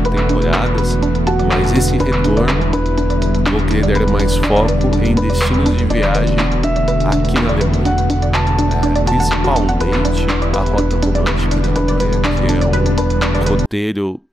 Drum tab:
HH |xxxxxxxxxxxxxxxx|xxxxxxxxxxxxxxxx|xxxxxxxxxxxxxxxx|xxxxxxxxxxxxxxxx|
CP |-x--x-------x---|-x--x-------x---|----x-------x---|-x--x-------x---|

HH |xxxxxxxxxxxxxxxx|xxxxxxxxxxxxxxxx|xxxxxxxxxxxxxxxx|
CP |----x-------x---|-x--x-------x---|----x-------x---|